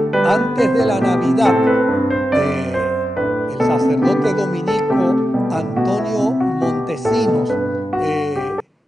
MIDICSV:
0, 0, Header, 1, 2, 480
1, 0, Start_track
1, 0, Tempo, 867052
1, 1278, Time_signature, 4, 2, 24, 8
1, 4763, End_track
2, 0, Start_track
2, 0, Title_t, "Grand piano"
2, 0, Program_c, 0, 0
2, 0, Note_on_c, 0, 50, 59
2, 73, Note_on_c, 0, 71, 95
2, 75, Note_on_c, 0, 55, 76
2, 193, Note_off_c, 0, 55, 0
2, 200, Note_on_c, 0, 59, 65
2, 223, Note_off_c, 0, 71, 0
2, 302, Note_off_c, 0, 50, 0
2, 320, Note_on_c, 0, 48, 65
2, 322, Note_on_c, 0, 72, 86
2, 435, Note_off_c, 0, 48, 0
2, 436, Note_on_c, 0, 45, 67
2, 468, Note_off_c, 0, 72, 0
2, 552, Note_off_c, 0, 45, 0
2, 562, Note_on_c, 0, 47, 76
2, 562, Note_on_c, 0, 67, 83
2, 676, Note_off_c, 0, 47, 0
2, 685, Note_on_c, 0, 48, 73
2, 709, Note_off_c, 0, 67, 0
2, 779, Note_off_c, 0, 59, 0
2, 797, Note_off_c, 0, 48, 0
2, 804, Note_on_c, 0, 69, 91
2, 806, Note_on_c, 0, 60, 71
2, 808, Note_on_c, 0, 45, 74
2, 917, Note_off_c, 0, 69, 0
2, 923, Note_on_c, 0, 71, 82
2, 954, Note_off_c, 0, 45, 0
2, 1043, Note_on_c, 0, 43, 65
2, 1070, Note_off_c, 0, 71, 0
2, 1165, Note_on_c, 0, 72, 83
2, 1191, Note_off_c, 0, 43, 0
2, 1278, Note_off_c, 0, 72, 0
2, 1285, Note_on_c, 0, 74, 90
2, 1287, Note_on_c, 0, 42, 70
2, 1431, Note_off_c, 0, 74, 0
2, 1516, Note_on_c, 0, 72, 85
2, 1665, Note_off_c, 0, 72, 0
2, 1739, Note_off_c, 0, 60, 0
2, 1747, Note_off_c, 0, 42, 0
2, 1751, Note_on_c, 0, 62, 57
2, 1753, Note_on_c, 0, 71, 78
2, 1754, Note_on_c, 0, 45, 58
2, 1902, Note_off_c, 0, 71, 0
2, 1903, Note_off_c, 0, 45, 0
2, 1992, Note_on_c, 0, 69, 86
2, 1993, Note_on_c, 0, 47, 79
2, 2108, Note_on_c, 0, 48, 65
2, 2110, Note_off_c, 0, 47, 0
2, 2142, Note_off_c, 0, 69, 0
2, 2218, Note_off_c, 0, 62, 0
2, 2224, Note_on_c, 0, 59, 70
2, 2225, Note_on_c, 0, 50, 71
2, 2228, Note_off_c, 0, 48, 0
2, 2229, Note_on_c, 0, 67, 75
2, 2346, Note_on_c, 0, 71, 72
2, 2348, Note_off_c, 0, 67, 0
2, 2498, Note_off_c, 0, 71, 0
2, 2589, Note_on_c, 0, 69, 88
2, 2695, Note_off_c, 0, 59, 0
2, 2696, Note_off_c, 0, 50, 0
2, 2708, Note_off_c, 0, 69, 0
2, 2711, Note_on_c, 0, 57, 69
2, 2712, Note_on_c, 0, 48, 67
2, 2713, Note_on_c, 0, 67, 73
2, 2861, Note_off_c, 0, 57, 0
2, 2862, Note_off_c, 0, 48, 0
2, 2955, Note_on_c, 0, 47, 65
2, 2956, Note_on_c, 0, 55, 55
2, 3072, Note_off_c, 0, 47, 0
2, 3074, Note_on_c, 0, 45, 56
2, 3105, Note_off_c, 0, 55, 0
2, 3180, Note_off_c, 0, 67, 0
2, 3191, Note_off_c, 0, 45, 0
2, 3191, Note_on_c, 0, 66, 77
2, 3192, Note_on_c, 0, 47, 68
2, 3308, Note_on_c, 0, 64, 58
2, 3310, Note_off_c, 0, 66, 0
2, 3343, Note_off_c, 0, 47, 0
2, 3424, Note_on_c, 0, 48, 67
2, 3459, Note_off_c, 0, 64, 0
2, 3545, Note_on_c, 0, 66, 71
2, 3576, Note_off_c, 0, 48, 0
2, 3663, Note_on_c, 0, 47, 60
2, 3664, Note_on_c, 0, 67, 70
2, 3667, Note_off_c, 0, 66, 0
2, 3816, Note_off_c, 0, 47, 0
2, 3816, Note_off_c, 0, 67, 0
2, 3902, Note_on_c, 0, 45, 65
2, 3903, Note_on_c, 0, 69, 79
2, 4025, Note_off_c, 0, 45, 0
2, 4028, Note_on_c, 0, 47, 59
2, 4056, Note_off_c, 0, 69, 0
2, 4148, Note_off_c, 0, 47, 0
2, 4149, Note_on_c, 0, 43, 58
2, 4150, Note_on_c, 0, 71, 66
2, 4301, Note_off_c, 0, 71, 0
2, 4389, Note_on_c, 0, 66, 82
2, 4540, Note_off_c, 0, 66, 0
2, 4627, Note_on_c, 0, 67, 75
2, 4748, Note_off_c, 0, 67, 0
2, 4763, Note_off_c, 0, 43, 0
2, 4763, End_track
0, 0, End_of_file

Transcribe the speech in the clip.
antes de la Navidad, eh, el sacerdote dominico Antonio Montesinos eh,